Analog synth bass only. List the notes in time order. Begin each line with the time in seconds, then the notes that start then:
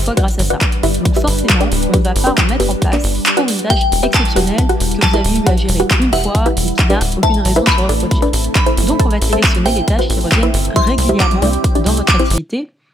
Already playing: G1
0.39 G1
0.83 G1
1.27 G1
1.72 D1
2.16 G1
2.60 G1
3.04 G1
3.92 E1
4.36 E1
4.80 E1
5.25 D1
5.69 E1
6.13 E1
6.57 E1
7.01 D1
7.45 A1
7.89 A1
8.33 A1
8.77 G1
9.22 A1
9.66 A1
10.10 A1
10.54 G1
10.98 C2
11.42 C2
11.86 C2
12.30 G1